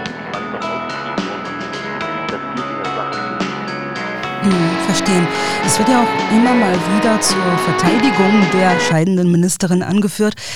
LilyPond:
<<
  \new Staff \with { instrumentName = "Glockenspiel" } { \time 4/4 \key fis \dorian \tempo 4 = 108 r8 dis'''8 e'''8 fis'''4 gis'''8 gis'''8 e'''8 | r8 dis'''8 e'''8 fis'''4 gis'''8 gis'''8 e'''8 | e'''4 fis'''8 fis'''8 a'''8 a'''4 fis'''8 | dis'''4 fis'''8 fis'''8 gis'''8 gis'''4 fis'''8 | }
  \new Staff \with { instrumentName = "Cello" } { \time 4/4 \key fis \dorian r1 | r1 | e'4 gis'4 a'4. b'8 | dis'4 fis'4 gis'4. b'8 | }
  \new Staff \with { instrumentName = "Clean electric guitar" } { \time 4/4 \key fis \dorian e,8 gis8 e'8 gis8 cis'8 e8 gis8 e'8 | cis8 gis8 fis'8 gis8 b8 fis8 gis8 fis'8 | fis,4 e8 a8 cis'8 fis'8 a8 fis'8 | gis,4 fis8 b8 dis'8 gis'8 b8 gis'8 | }
  \new Staff \with { instrumentName = "Distorted electric guitar" } { \clef bass \time 4/4 \key fis \dorian r1 | r1 | <fis, cis fis a cis'>4 <fis, cis fis a cis'>8 <fis, cis fis a cis'>8 <fis, cis fis a cis'>4 <fis, cis fis a cis'>8 <fis, cis fis a cis'>8 | <gis, dis gis b dis'>4 <gis, dis gis b dis'>8 <gis, dis gis b dis'>8 <gis, dis gis b dis'>4 <gis, dis gis b dis'>8 <gis, dis gis b dis'>8 | }
  \new Staff \with { instrumentName = "Picked electric bass" } { \clef bass \time 4/4 \key fis \dorian e,,8 e,,8 e,,8 cis,8 e,,8 e,,8 cis,8 dis,8 | cis,8 cis,8 cis,8 b,,8 cis,8 cis,8 b,,8 cis,8 | fis,,8 fis,,8 fis,,8 fis,,8 fis,,8 b,,8 fis,,8 fis,,8 | gis,,8 gis,,8 gis,,8 gis,,8 gis,,8 cis,8 gis,,8 dis,8 | }
  \new DrumStaff \with { instrumentName = "Drums" } \drummode { \time 4/4 <hh bd>8 <hh bd>8 hh8 hh8 <hh sn>8 hh16 sn16 hh8 <hh bd>8 | <hh bd>8 hh8 hh8 hh8 <hh sn>8 hh8 hh8 <hh bd>8 | <cymc bd sn>8 hh8 <hh sn>8 hh8 <hh sn>16 bd16 hh8 <hh sn>8 hh8 | <hh bd sn>8 hh8 <hh sn>8 hh8 <hh sn>16 bd16 hh8 <hh sn>8 hh8 | }
>>